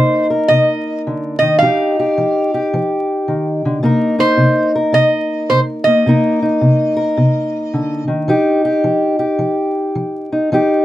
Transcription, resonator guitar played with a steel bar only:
0.00 0.26 C5 loud
0.48 1.01 D#5 loud
1.39 1.58 D#5 medium
1.59 2.67 F5 medium
4.20 4.71 C5 loud
4.94 5.52 D#5 loud
5.50 5.59 C5 medium
5.84 8.04 D#5 medium

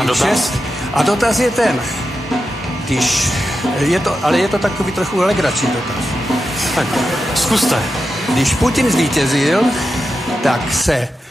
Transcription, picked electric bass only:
0.15 0.26 D1 medium
0.30 0.42 D1 medium
0.47 0.59 D1 medium
0.64 0.76 D1 medium
0.80 0.92 D1 medium
0.97 1.09 D1 medium
1.15 1.26 D1 medium
1.31 1.54 D1 loud
1.63 1.75 D1 medium
1.81 1.92 A1 medium
1.97 2.09 D1 medium
2.14 2.26 D1 medium
2.30 2.42 A1 loud
2.47 2.59 A1 medium
2.64 2.76 G1 loud
2.79 2.92 G1 medium
2.96 3.08 G1 medium
3.14 3.26 G1 medium
3.30 3.42 G1 medium
3.47 3.59 G1 medium
3.63 3.75 G1 loud
3.80 3.92 G1 medium
3.97 4.20 G1 loud
4.30 4.42 G1 medium
4.47 4.59 D2 medium
4.63 4.75 G1 medium
4.80 4.92 E1 medium
5.31 5.44 D1 loud
5.48 5.61 D1 medium
5.65 5.77 D1 medium
5.82 5.94 D1 medium
5.97 6.10 D1 medium
6.13 6.26 D1 medium
6.31 6.43 A1 loud
6.46 6.59 D1 medium
6.63 6.76 D1 loud
6.80 6.93 D1 medium
6.96 7.21 D1 medium
7.28 7.41 B1 medium
7.44 7.58 D1 loud
7.61 7.87 B1 loud
7.94 8.07 A1 medium
8.11 8.24 A1 loud
8.27 8.40 A1 loud
8.43 8.57 A1 medium
8.61 8.74 A1 medium
8.77 8.90 A1 loud
8.93 9.06 E1 loud
9.11 9.24 B1 medium
9.26 9.40 B1 loud
9.42 9.56 B1 medium
9.60 9.86 B1 medium
9.94 10.06 A2 medium
10.11 10.23 B1 medium
10.27 10.52 A2 medium
10.61 10.73 D1 medium
10.76 10.81 D1 medium

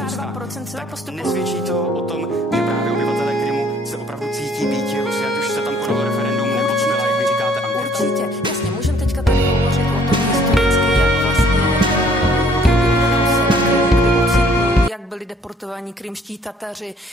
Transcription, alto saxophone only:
2.52 2.97 F4 medium
2.95 3.79 G#4 medium
4.21 5.08 G#4 medium
5.06 5.48 A#4 medium
5.49 5.93 G#4 medium
5.91 8.44 C#5 medium
10.57 11.78 A#4 loud
11.83 12.62 F#4 medium
12.67 13.46 F4 loud
13.52 14.88 F4 medium

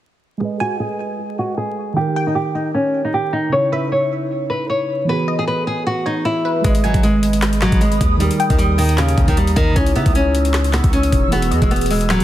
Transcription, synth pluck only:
0.60 0.79 G#5 medium
2.16 2.35 G5 medium
3.73 3.91 E5 medium
5.28 5.47 D#5 medium
6.06 6.43 C#5 medium
6.45 6.63 B4 medium
6.84 7.02 G#5 medium
8.40 8.58 G5 medium
9.96 10.14 E5 medium
11.51 11.70 D#5 medium

